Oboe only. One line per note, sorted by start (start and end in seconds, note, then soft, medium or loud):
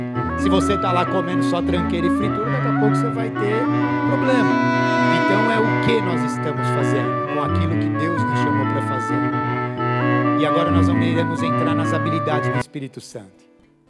0.15 0.31 A4 medium
0.30 0.46 C#5 medium
0.45 0.62 D5 medium
0.61 1.09 E5 medium
1.07 1.29 C#5 medium
1.30 1.51 C#5 medium
1.76 1.86 A4 medium
2.00 2.18 C#5 medium
2.16 2.32 D5 medium
2.30 2.49 E5 medium
2.47 2.62 D5 medium
2.60 2.78 E5 medium
2.76 2.90 F#5 medium
2.91 3.12 E5 medium
3.35 3.43 F#4 medium
3.51 3.68 A4 medium
3.66 3.81 D5 medium
3.82 6.07 B4 loud
6.12 6.33 A4 medium
6.36 6.56 A4 medium
6.57 6.82 A4 medium
6.81 7.07 C#5 medium
7.05 7.27 D5 medium
7.27 7.69 D5 medium
7.94 8.19 C#5 medium
8.17 8.63 B4 medium
8.64 8.85 A4 medium
8.86 9.29 A4 medium
9.32 9.53 A4 medium
9.56 9.66 A4 medium
9.78 10.02 A4 medium
10.01 10.24 C#5 medium
10.25 10.46 D5 medium
10.48 10.90 D5 loud
11.15 11.37 B4 medium
11.38 11.81 D5 loud
11.84 12.08 C#5 medium
12.06 12.30 D5 loud
12.31 12.57 C#5 medium
12.55 12.62 B4 medium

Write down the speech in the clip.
Se você está lá comendo só tranqueira e fritura, daqui a pouco você vai ter problema. Então é o que nós estamos fazendo com aquilo que Deus nos chamou para fazer. E agora nós vamos, iremos entrar nas habilidades do Espírito Santo.